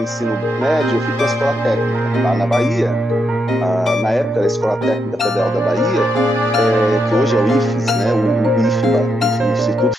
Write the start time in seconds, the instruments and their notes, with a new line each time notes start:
Already playing: cello A#2, string section G#4 C5
0.04 oboe C4
0.23 oboe C4, grand piano D4
0.42 oboe C4, grand piano G#4, marimba A#4
0.61 oboe C4, grand piano A#4
0.80 grand piano C4, oboe C4, marimba G4, violin D#5
0.99 oboe C4
1.19 oboe C4, marimba D5, violin D6
1.38 oboe C4
1.56 oboe C4, grand piano D4
1.75 oboe C4, grand piano G#4, marimba A#4
1.94 oboe C4, grand piano A#4
2.14 grand piano C4, oboe C4, marimba G4, violin D#5
2.52 marimba D5, violin D6
2.90 grand piano D4
3.09 grand piano G#4, marimba A#4
3.29 grand piano A#4
3.47 grand piano C4, marimba G4, violin D#5
3.86 marimba D5, violin D6
4.24 grand piano D4
4.43 grand piano G#4, marimba A#4
4.62 grand piano A#4
4.81 grand piano C4, marimba G4, violin D#5
5.19 cello A#2, oboe D4, string section G#4 D5, marimba F5, violin F6
5.39 oboe D4, grand piano C5
5.58 grand piano D4, oboe D4
5.77 oboe D4, grand piano A#4, marimba C5
5.96 oboe D4, grand piano C5
6.15 grand piano C4, oboe D4, marimba G#4, violin F5
6.35 oboe D4
6.54 oboe D4, marimba F5, violin F6
6.72 oboe D4, grand piano C5
6.92 grand piano D4, oboe D4
7.10 oboe D4, grand piano A#4, marimba C5
7.30 oboe D4, grand piano C5
7.49 grand piano C4, oboe D4, marimba G#4, violin F5
7.88 marimba F5, violin F6
8.06 grand piano C5
8.26 grand piano D4
8.45 grand piano A#4, marimba C5
8.64 grand piano C5
8.83 grand piano C4, marimba G#4, violin F5
9.21 marimba F5, violin F6
9.40 grand piano C5
9.59 grand piano D4
9.78 grand piano A#4, marimba C5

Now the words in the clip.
ensino médio, eu fui para uma escola técnica lá na Bahia, ah, na época era a Escola Técnica Federal da Bahia, é, que hoje é o IFES, né, o, o IFBA, Instituto